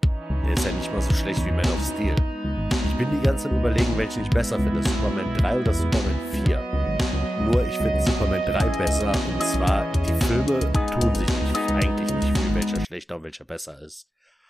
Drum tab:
HH |----------------|----------------|----------------|----------------|
SD |----o-------o---|----o-------o---|----o-------o---|----o-------o---|
BD |o---o---o-o-o---|o---o---o---o---|o---o---o-o-o---|o---o---o---o---|

HH |xxxxx-xxx-xxx-xx|xxxxx-xxx-xxx-xx|
SD |----o-------o---|----o-------o---|
BD |o---o---o-o-o---|o---o---o---o---|